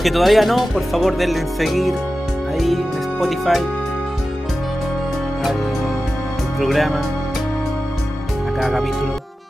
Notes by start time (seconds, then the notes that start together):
Already playing: F1
0.06 G#3 C4 F4
0.25 snare
0.37 F1 G#3 C4 F4, snare
0.57 snare
0.69 F#1 G#3 C#4 D#4 F#4 G#4 C#5 F#5 C#6, kick, crash
1.02 G#3 C#4 F#4, closed hi-hat
1.34 G#3 C#4 F#4, cross-stick, closed hi-hat
1.65 C#2 G#3 C#4 F#4, cross-stick, closed hi-hat
1.95 G#3 C#4 F#4, closed hi-hat
2.27 G#3 C#4 F#4, kick, closed hi-hat
2.58 F#1 G#3 C#4 F#4 D#6, kick, closed hi-hat
2.91 G#3 C#4 F#4, closed hi-hat
3.23 G#3 C#4 F#4, closed hi-hat
3.54 C#2 G#3 C#4 F#4 G#4, cross-stick, closed hi-hat
3.85 G#3 C#4 F#4, closed hi-hat
4.17 G#3 C#4 F#4, kick, closed hi-hat
4.43 D#4
4.49 F1 F3 C#4 D#4 D#5 F5 C#6, kick, closed hi-hat
4.81 F3 C#4 D#4, closed hi-hat
5.12 F3 C#4 D#4, closed hi-hat
5.42 G#1 F3 C4 C#4 D#4, cross-stick, closed hi-hat
5.74 F3 C#4 D#4, closed hi-hat
6.06 F3 C#4 D#4, kick, closed hi-hat
6.38 F1 F3 C#4 D#4, kick, closed hi-hat
6.70 F3 C#4 D#4, cross-stick, closed hi-hat
7.02 F3 C#4 D#4, closed hi-hat
7.34 G#1 F3 C#4 D#4, cross-stick, closed hi-hat
7.65 F3 C#4 D#4, closed hi-hat
7.97 F3 C#4 D#4, kick, closed hi-hat
8.28 F#1 G#3 C#4 F#4 G#4 C#5 F#5 C#6, kick, closed hi-hat
8.59 G#3 C#4 F#4, closed hi-hat
8.92 G#3 C#4 F#4, closed hi-hat